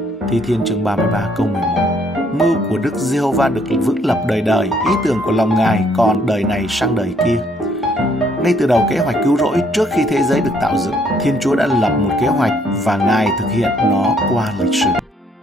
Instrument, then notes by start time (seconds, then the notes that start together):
upright piano
0.21 C2
0.59 F3 A3 D#4
0.98 A#1 A#2 C#5
1.38 G#3 A#3 C#4
1.55 G5
1.62 G#5
1.76 F1 F2 G5
2.15 G#3 A#3 C#4 F5
2.40 D#5
2.53 G2 G3
2.93 G3 A#3 F4
3.32 C2 E3
3.70 A#3 C4 E4
4.08 F2 G5
4.48 G#3 D#4 F4 G4
4.71 A#5
4.80 B5
4.86 C2 C6
5.25 G#3 D#4 F4 G4
5.51 G#5
5.64 F#2 F#5
6.03 G#3 A#3 D#4 E4 F#4
6.43 C#2
6.81 G#3 A#3 D#4 E4 F#4
7.19 F2 D#5
7.59 G#3 D#4 F4 G4
7.83 G#5
7.96 C2 C3 F5
8.21 D#5
8.37 G#3 D#4 F4 G4
8.75 C2 G5
8.99 D#5
9.14 G#3 D#4 F4 G4 F5
9.39 D#5
9.53 F2 F5
9.91 A3 D#4 F4 G5
10.17 G#5
10.32 A#1
10.54 F5
10.68 G#3 A#3 C#4 G5
10.93 G#5
11.05 A#5
11.10 F1 F2
11.49 G#3 A#3 C#4
11.70 G#5
11.84 D2 D3 F5
12.09 G5
12.23 F3 C4 D4 G#5
12.48 F5
12.65 G2
13.00 G3 F4 G5
13.04 B3
13.26 A#5
13.42 C2
13.64 F5
13.78 A#3 C4 G5
13.82 D#4
14.04 G#5
14.17 G1 A#5
14.59 A#3 C4 D#4
14.81 G#5
14.95 F5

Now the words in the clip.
Thi Thiên chương 33 câu 11 Mưu của Đức Giê-hô-va được vững lập đời đời, ý tưởng của lòng Ngài còn đời này sang đời kia. Ngay từ đầu kế hoạch cứu rỗi trước khi thế giới được tạo dựng, Thiên Chúa đã lập một kế hoạch và Ngài thực hiện nó qua lịch sử.